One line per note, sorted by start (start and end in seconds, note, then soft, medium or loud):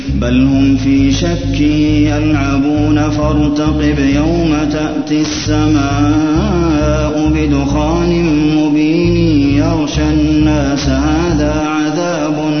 0.09 0.48 C#2 loud
0.53 0.93 A1 medium
0.98 1.37 G#1 medium
1.43 1.82 G#1 medium
1.88 2.27 A1 loud
2.32 2.56 G#1 medium
2.77 3.16 A1 medium
3.22 3.46 C2 medium
3.66 4.06 C#2 loud
4.11 4.91 B1 medium
5.46 5.85 A1 medium
5.91 6.14 A1 medium
6.36 6.75 C#2 medium
6.81 7.04 C2 medium
7.26 7.65 C#2 medium
7.70 8.50 B1 medium
9.04 9.44 A1 medium
9.50 9.73 A1 medium
9.95 10.34 C#2 medium
10.40 10.64 C2 medium
10.84 11.24 C#2 medium
11.29 11.61 B1 medium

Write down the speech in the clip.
بل هم في شك يلعبون فارتقب يوم تأتي السماء بدخان مبين يغشى الناس. هذا عذاب